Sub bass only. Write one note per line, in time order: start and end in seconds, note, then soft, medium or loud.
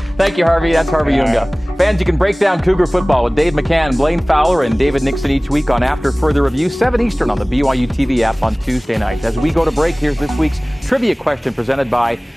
0.00 0.29 E1 loud
0.47 1.74 E1 loud
1.79 2.27 B1 medium
2.59 4.53 E1 loud
4.71 5.99 E1 loud
6.04 6.52 B1 medium
6.84 8.78 E1 loud
8.96 10.24 E1 loud
10.29 10.55 B1 medium
10.56 10.76 G1 medium
10.82 10.89 G1 loud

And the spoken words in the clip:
Thank you, Harvey. That's Harvey All Unga. Right. Fans, you can break down Cougar football with Dave McCann, Blaine Fowler, and David Nixon each week on After Further Review, 7 Eastern on the BYU TV app on Tuesday nights. As we go to break, here's this week's trivia question presented by